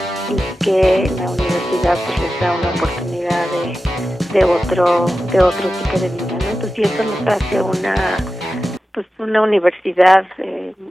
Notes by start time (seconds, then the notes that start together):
Already playing: G2 G3
0.16 open hi-hat
0.28 B1 B2
0.38 B1 B2, kick, open hi-hat
0.61 snare, open hi-hat
0.83 A2, kick, open hi-hat
0.94 B1 B2
1.05 B1 B2, kick, open hi-hat
1.17 B1 B2
1.27 open hi-hat
1.38 B1 B2, kick
1.49 snare, open hi-hat
1.73 open hi-hat
1.84 F#2 F#3, kick, snare
1.94 A2, open hi-hat
2.06 B1 B2
2.17 E2 E3, kick, open hi-hat
2.27 C#2 C#3
2.39 E2 E3, high tom
2.62 F#2 F#3, mid tom
2.72 E2 E3, snare
2.85 B1 B2, kick, open hi-hat
2.95 B1 B2
3.08 open hi-hat
3.29 D2 D3, snare, open hi-hat
3.52 open hi-hat
3.62 B1 B2
3.73 B1, muted overdriven electric guitar stroke, open hi-hat
3.85 B1 B2, kick
3.96 B1 B2, open hi-hat
4.20 snare, open hi-hat
4.30 B1, muted overdriven electric guitar stroke
4.41 A2, kick, open hi-hat
4.63 B1 B2, kick, open hi-hat
4.86 E2 E3, open hi-hat
4.97 B1 B2
5.07 B1 B2, snare, open hi-hat
5.19 B1 B2
5.29 B1 B2, open hi-hat
5.40 G2 G3, kick
5.52 open hi-hat
5.74 open hi-hat
5.85 B1 B2, kick
5.95 B1 B2, snare, open hi-hat
6.19 B1 B2, open hi-hat
6.29 B1 B2
6.40 B1 B2, kick, open hi-hat
6.51 B1 B2
6.63 open hi-hat
6.84 D2 D3, snare, open hi-hat
7.08 open hi-hat
7.19 B1 B2
7.30 B1, muted overdriven electric guitar stroke, open hi-hat
7.41 B2, kick
7.52 B1 B2, open hi-hat
7.73 snare, open hi-hat
7.85 B1, muted overdriven electric guitar stroke
7.96 A2, kick, open hi-hat
8.18 B1 B2, kick, open hi-hat
8.41 E2 E3, open hi-hat
8.53 B1 B2
8.63 B1 B2, snare, open hi-hat